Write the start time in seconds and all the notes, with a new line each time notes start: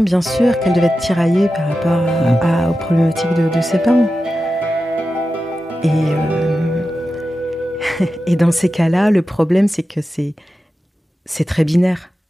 0.25 C3 E4 G4 C5 E5 G5
0.44 E4 C5 G5
0.61 G3 E4 G4 C5 E5 G5
0.69 G5
0.77 E4 G4 C5 E5 G5
0.97 C4 E4 C5 E5 G5
1.15 E4 C5 G5
1.34 G3 E4 C5 E5 G5
1.39 D5
1.52 E4 C5 G5
1.69 G2 E4 G4 C5 E5 G5
1.74 C5
1.89 E4 C5 G5
2.06 G3 E4 G4 C5 E5 G5
2.25 E4 G4 C5 E5 G5
2.43 C4 E4 C5 E5 G5
2.61 E4 C5 G5
2.79 G3 E4 C5 E5 G5
2.98 E4 C5 G5
3.15 E3 E4 G4 B4 E5 G5
3.34 E4 B4 G5
3.51 B3 E4 G4 B4 E5 G5
3.70 E4 G4 B4 D5 E5 G5
3.88 E4 B4 E5 G5
4.07 E4 B4 G5
4.24 B3 E4 B4 E5 G5
4.43 E4 B4 G5
4.61 E3 E4 G4 B4 E5 G5
4.79 E4 B4 G5
4.97 B3 E4 G4 B4 E5 G5
5.15 E4 G4 B4 E5 G5
5.34 E4 G4 B4 E5 G5
5.52 E4 B4 G5
5.70 B3 E4 B4 E5 G5
5.82 E2
5.88 B2 E4 B4 G5
6.01 E3 G4
6.06 B4 E5
6.10 G3 E4
6.14 B4 G5
6.20 B3
6.30 G4